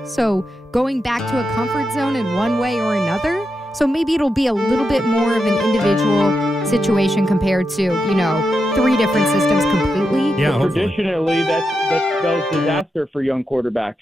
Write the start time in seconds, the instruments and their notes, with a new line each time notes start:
Already playing: guzheng D3, hammered dulcimer C5 D5 F5
1.19 guzheng A2, hammered dulcimer A4, erhu A4
1.31 hammered dulcimer A4
1.35 hammered dulcimer A4
1.44 hammered dulcimer A4
1.50 hammered dulcimer A4
1.57 hammered dulcimer A4
1.64 hammered dulcimer A4
1.70 hammered dulcimer A4
1.82 hammered dulcimer A4
2.03 erhu C5
2.24 hammered dulcimer C5, erhu C5
2.44 hammered dulcimer D5, erhu D5
4.56 horsehead fiddle A3, erhu A4, dizi A4, hammered dulcimer A4
4.79 erhu G4
4.98 horsehead fiddle A3, erhu A4, hammered dulcimer A4, dizi A4
5.18 erhu C5
5.39 erhu D5, dizi D5
5.60 erhu C5, dizi C5
5.79 guzheng D3, horsehead fiddle D4, hammered dulcimer D5, erhu F5
5.84 dizi D5
5.99 erhu C5
6.04 dizi C5
6.20 erhu A4
6.25 dizi A4, hammered dulcimer A4
6.39 erhu A4
6.45 dizi A4, hammered dulcimer A4
6.61 erhu G4, hammered dulcimer A4
6.65 horsehead fiddle G3, hammered dulcimer G4, dizi A4
6.72 dizi G4
7.89 horsehead fiddle A3, hammered dulcimer A4, erhu A4, dizi A4
8.09 erhu G4, hammered dulcimer G4, dizi G4
8.30 horsehead fiddle A3, erhu A4, hammered dulcimer A4, dizi A4
8.52 hammered dulcimer C5, erhu C5
8.71 hammered dulcimer D5, erhu D5
8.93 erhu C5, hammered dulcimer C5, dizi D5
9.00 dizi C5
9.13 guzheng D3, horsehead fiddle D4, hammered dulcimer D5, erhu D5, dizi D5
9.35 hammered dulcimer D5, dizi D5, erhu D5
9.48 hammered dulcimer D5
9.55 hammered dulcimer C5, erhu C5
9.78 dizi A4, erhu A4
9.98 horsehead fiddle G3, dizi G4, hammered dulcimer G4, erhu G4
10.05 hammered dulcimer G4
10.14 hammered dulcimer G4
10.20 hammered dulcimer G4
10.29 hammered dulcimer G4
10.37 hammered dulcimer G4
10.44 hammered dulcimer G4
10.52 hammered dulcimer G4
11.26 dizi G5, hammered dulcimer G5, erhu G5
11.30 horsehead fiddle G4
11.47 dizi A5, hammered dulcimer A5, erhu A5
11.68 dizi G5, erhu G5
11.72 horsehead fiddle G4, hammered dulcimer G5
11.90 erhu F5, hammered dulcimer F5
12.10 dizi D5, erhu D5, hammered dulcimer D5
12.33 erhu C5, hammered dulcimer C5
12.52 guzheng D3, dizi D5, erhu D5, hammered dulcimer D5
12.57 horsehead fiddle D4
12.64 hammered dulcimer D5
12.73 hammered dulcimer D5
12.78 hammered dulcimer D5